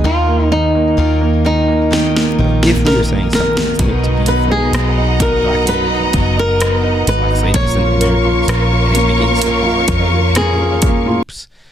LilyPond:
<<
  \new Staff \with { instrumentName = "String section" } { \time 4/4 \key dis \minor \tempo 4 = 64 r1 | <dis'' fis'' ais''>1 | <ais' cis'' eis'' cis'''>1 | }
  \new Staff \with { instrumentName = "Nylon-string guitar" } { \time 4/4 \key dis \minor eis'8 dis'4 dis'4. ais'8 ais'8~ | ais'8 b'16 gis'8. ais'8 b'8. ais'8. b'8 | cis''2. gis'4 | }
  \new Staff \with { instrumentName = "Steel-string acoustic guitar" } { \time 4/4 \key dis \minor <dis ais dis' eis' ais'>4 <ais dis' eis' ais'>8 <dis' eis' ais'>8 <ais dis' eis' ais'>8 <dis' eis' ais'>8 <ais dis' eis' ais'>4 | <b, dis fis b dis' ais'>4 <fis b dis' ais'>8 <fis b dis' ais'>8 <fis b dis'>8 <fis b dis' ais'>8 <fis b dis'>4 | <ais, eis ais cis' eis' ais'>4 <ais cis' eis' ais'>8 <ais cis' eis' ais'>8 <ais cis' eis' ais'>8 <ais cis' eis' ais'>8 <ais cis' eis' ais'>4 | }
  \new Staff \with { instrumentName = "Grand piano" } { \time 4/4 \key dis \minor dis16 ais16 dis16 ais16 dis16 ais16 dis16 ais16 dis16 ais16 dis16 ais16 dis16 ais16 dis16 ais16 | b,16 dis'16 fis16 dis'16 b16 dis'16 fis'16 dis'16 fis16 dis'16 fis16 dis'16 b16 dis'16 fis'16 dis'16 | ais16 eis'16 ais'16 eis'16 ais'16 eis'16 ais16 eis'16 ais16 eis'16 ais'16 eis'16 ais'16 eis'16 ais16 eis'16 | }
  \new Staff \with { instrumentName = "Fingered electric bass" } { \clef bass \time 4/4 \key dis \minor dis,4 dis,4. ais,,4. | b,,4 b,,4. fis,,4 gis,,8 | ais,,4 ais,,4. eis,4. | }
  \new DrumStaff \with { instrumentName = "Drums" } \drummode { \time 4/4 r4 r4 sn16 sn8 sn16 sn8 sn16 sn16 | <hh bd>8 hh8 <hh ss>8 <hh bd>8 hh8 <hh bd>8 <hh ss>8 hh8 | <hh bd>8 hh8 <hh ss>8 hh8 hh8 <hh bd>8 <hh ss>8 <hh bd>8 | }
>>